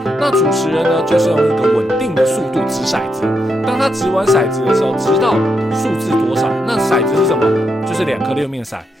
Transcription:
X:1
M:4/4
L:1/16
Q:1/4=114
K:C
V:1 name="Balafon"
z2 G4 B2 c2 A2 A2 B2 | c12 z4 | G3 A3 G2 E4 z2 E2- | E2 z2 G2 G2 A6 z2 |]
V:2 name="Kora"
C F2 E2 D2 A2 d e2 c3 z | C F2 E2 D3 z d e2 c3 z | C F2 E2 D2 A2 d e2 c3 z | C F2 E2 D2 A2 d e2 c3 z |]
V:3 name="Kora"
C,2 z G,2 z C2 A,,2 z C2 z C2 | C,2 z G,2 z C2 A,,2 z C2 z C2 | C,2 z G,2 z C2 A,,2 z C2 z C2 | C,2 z G,2 z C2 A,,2 z C2 z C2 |]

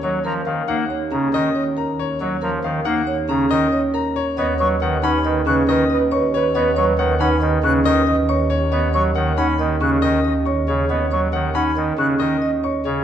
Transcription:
X:1
M:5/4
L:1/8
Q:1/4=138
K:Cblyd
V:1 name="Grand piano"
d z f g z b e z b d | d z f g z b e z b d | d z ^f =b z d' ^d z _d' _d | d z ^f =b z d' ^d z _d' _d |
d z ^f =b z d' ^d z _d' _d | d z ^f =b z d' ^d z _d' _d |]
V:2 name="Flute"
e b z f z3 e z2 | e b z f z3 e z2 | ^d _d' z ^f z ^f' z ^d z2 | ^d _d' z ^f z ^f' z ^d z2 |
^d _d' z ^f ^d ^f' z d z2 | ^d _d' z ^f ^d ^f' z d z2 |]
V:3 name="Marimba"
d B z E d D z d B z | d B z E d D z d B z | ^d _d z ^D ^d _D z ^d _d z | ^d _d z ^D ^d _D z ^d _d z |
^d _d z ^D ^d _D z ^d _d z | ^d _d z ^D ^d _D z ^d _d z |]
V:4 name="French horn"
z8 z2 | z8 z2 | =B B B B B B B B B B | =B B B B B B B B B z |
z8 z2 | z8 z2 |]
V:5 name="Pipe organ" clef=bass
G, F, E, B, z D, E, z3 | G, F, E, B, z D, E, z3 | =B, ^F, ^D, _D ^D, _D, ^D, z3 | =B, ^F, ^D, _D ^D, _D, ^D, z3 |
=B, ^F, ^D, _D ^D, _D, ^D, z2 _D, | =B, ^F, ^D, _D ^D, _D, ^D, z2 _D, |]
V:6 name="Double bass section" clef=bass
E,,8- E,,2- | E,,8- E,,2 | ^D,,8- D,,2- | ^D,,8- D,,2- |
^D,,8- D,,2- | ^D,,8- D,,2 |]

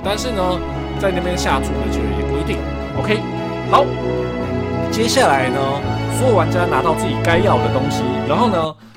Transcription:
X:1
M:4/4
L:1/8
Q:1/4=83
K:C#m
V:1 name="Violin section"
e2 f2 e2 e2- | e6 f2 | f e3 f2 e2 |]
V:2 name="Violin section"
c G6- G | G2 B2 G2 F G | A8 |]
V:3 name="Viola section"
E2 D C F2 E D, | E E F D, E E D2 | C2 F E D C F E |]
V:4 name="Grand piano"
C,, E G C G,, E G C | B,,, E G F, F,, E G F, | A,,, C A A, E,, C A A, |]
V:5 name="Cello section" clef=bass
C,8 | B,,8 | A,,8 |]
V:6 name="Double bass section" clef=bass
C,,8 | B,,,8 | A,,,8 |]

